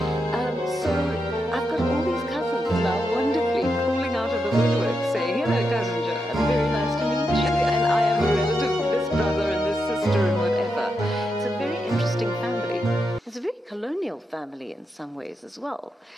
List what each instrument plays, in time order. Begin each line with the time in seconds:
Already playing: cello section D#2, harpsichord D#2 C4 D#4, bassoon G#3, violin section G#4 F#5, viola section C5
0.24 viola section C5, violin section F#5
0.55 bassoon F#3, violin section F#4 F#5, viola section C5
0.82 cello section E2, harpsichord E2 A#3 C#4, bassoon G3, viola section A#4
0.86 violin section G4 G5
1.15 viola section A#4, violin section G5
1.32 bassoon A3, violin section A4
1.46 bassoon A#3, viola section A#4, violin section A#4 G5
1.77 cello section E2, harpsichord E2, bassoon C4, viola section A#4, violin section C5 G5
2.09 viola section A#4, violin section G5
2.38 bassoon A#3, viola section A#4, violin section A#4 G5
2.65 harpsichord C4
2.70 cello section F2, harpsichord F2, bassoon A3, violin section A4 F5, viola section C5
2.81 bassoon A#3
2.89 bassoon A3
2.96 bassoon A#3, violin section F5
3.01 viola section C5
3.05 bassoon A3
3.31 bassoon A#3, violin section A#4 F5, viola section C5
3.61 harpsichord F2, cello section F2, bassoon C4, viola section C5, violin section C5 F5
3.91 viola section C5, violin section F5
4.23 bassoon C#4, viola section C5, violin section C#5 F5
4.51 harpsichord A#2 A#3 C#4, cello section A#2, bassoon D#4, viola section C#5, violin section D#5 F5
4.84 bassoon C#4, viola section C#5, violin section C#5 F5
5.15 bassoon C4, violin section C5 F5, viola section C#5
5.44 cello section A#2, harpsichord A#2, bassoon A#3, violin section A#4 F5, viola section C#5
5.75 viola section C#5, violin section F5
6.05 viola section C#5, violin section F5
6.33 cello section D2, harpsichord G#3 A#3 F4, bassoon D4, viola section A#4, violin section G#5
6.38 harpsichord D2, violin section D5
6.66 viola section A#4, violin section G#5
6.97 bassoon D#4, viola section A#4, violin section D#5 G#5
7.28 cello section D2, harpsichord D2, bassoon F4, viola section A#4, violin section F5 G#5
7.58 viola section A#4, violin section G#5
7.89 viola section A#4, violin section G#5
8.18 cello section D#2, harpsichord D#2 A#3 F#4, bassoon F#4, viola section A#4, violin section F#5
8.28 bassoon G#4
8.35 bassoon F#4
8.44 bassoon G#4
8.50 bassoon F#4, viola section A#4, violin section F#5
8.80 bassoon C#4, viola section A#4, violin section C#5 F#5
9.11 harpsichord D#2, cello section D#2, bassoon D#4, viola section A#4, violin section D#5 F#5
9.42 viola section A#4, violin section F#5
9.73 viola section A#4, violin section F#5
10.02 cello section G#2, harpsichord G#3 B3 D#4, bassoon C#4, viola section B4, violin section C#5 D#5
10.06 harpsichord G#2
10.35 bassoon B3, violin section B4 D#5, viola section B4
10.66 bassoon A#3, violin section A#4 D#5, viola section B4
10.97 cello section G#2, harpsichord G#2, bassoon G#3, violin section G#4 D#5, viola section B4
11.28 viola section B4, violin section D#5
11.60 bassoon F#3, violin section F#4 D#5, viola section B4
11.88 cello section A#2, harpsichord A#2 A#3 D4, bassoon F3, violin section F4 D5, viola section A#4
12.22 viola section A#4, violin section D5
12.53 viola section A#4, violin section D5
12.84 cello section A#2, harpsichord A#2, viola section A#4, violin section D5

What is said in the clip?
Um, so I've got all these cousins now wonderfully crawling out of the woodwork saying, Hello, cousin Joanne, very nice to meet you. and I am a relative of this brother and this sister and whatever. It's a very interesting family. It's a very colonial family in some ways as well.